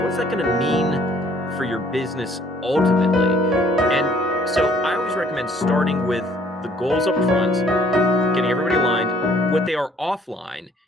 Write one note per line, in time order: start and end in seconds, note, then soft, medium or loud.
0.00 0.14 F#2 soft
0.00 0.15 C#3 soft
0.00 0.15 A#3 medium
0.00 2.79 C#4 medium
0.00 2.78 D#4 medium
0.00 2.79 F4 medium
0.00 0.41 F#4 medium
0.00 2.75 A#4 medium
0.00 2.79 B4 medium
0.00 2.79 C#5 medium
0.44 0.69 A#3 medium
0.44 1.18 F#4 medium
0.70 0.93 F#2 soft
0.70 1.05 C#3 soft
0.70 1.05 A#3 soft
2.75 3.11 F#2 soft
2.75 3.11 F#3 soft
2.75 3.12 A#3 soft
2.75 3.13 D#4 medium
2.75 3.16 A#4 medium
3.13 3.52 D#4 medium
3.13 3.54 B4 medium
3.52 3.79 F4 medium
3.52 3.80 C#5 medium
3.78 4.54 F#4 medium
3.78 4.55 D#5 loud
4.56 5.32 F#4 medium
4.56 5.30 D#5 loud
5.61 5.95 F#2 soft
5.61 5.96 F#3 soft
5.61 5.96 A#3 soft
6.90 7.16 D#4 medium
6.90 7.30 B4 medium
7.16 7.51 B2 medium
7.16 7.51 F#3 soft
7.16 7.51 D#4 soft
7.28 7.66 F4 medium
7.28 7.69 C#5 medium
7.68 7.93 F#4 medium
7.68 7.91 D#5 medium
7.93 8.17 B2 soft
7.93 8.17 F#3 soft
7.93 8.18 D#4 medium
7.93 8.68 F#4 medium
7.93 8.73 D#5 medium
8.70 9.45 A#3 medium
8.70 9.44 F#4 medium
9.22 9.68 B2 medium
9.22 9.68 F#3 soft
9.22 9.68 D#4 medium